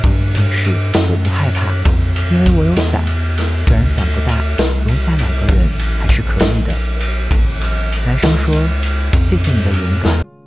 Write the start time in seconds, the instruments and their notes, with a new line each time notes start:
0.04 analog synth bass G2, kick, ride
0.35 ride
0.64 ride
0.94 analog synth bass F#2, snare, ride
1.25 ride
1.55 ride
1.85 analog synth bass F2, kick, ride
2.16 ride
2.46 kick, ride
2.76 analog synth bass E2, snare, ride
3.07 ride
3.38 snare, ride
3.67 analog synth bass D2, kick, ride
3.98 ride
4.29 ride
4.58 analog synth bass C2, snare, ride
4.88 ride
5.19 ride
5.49 analog synth bass A1, kick, ride
5.79 ride
6.09 kick, ride
6.40 analog synth bass A#1, snare, ride
6.70 ride
7.00 ride
7.31 analog synth bass A1, kick, ride
7.61 ride
7.92 ride
8.22 analog synth bass C#2, snare, ride
8.53 ride
8.83 ride
9.13 analog synth bass F2, kick, ride
9.44 ride
9.74 ride
10.05 analog synth bass E2, snare